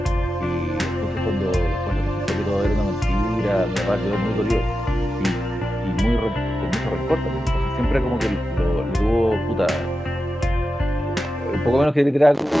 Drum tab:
HH |x-x-x-x-|x-x-x-x-|x-x-x-x-|x-x-x-x-|
SD |--o---o-|--o---o-|--o---o-|--o---o-|
BD |o---oo-o|o---oo--|o---oo-o|o---oo--|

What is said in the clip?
Y entonces cuando después resultó que todo era una mentira, mi papá quedó muy dolido y, y muy con mucho rencor también. Entonces siempre como que lo, le tuvo puta, un poco menos que le a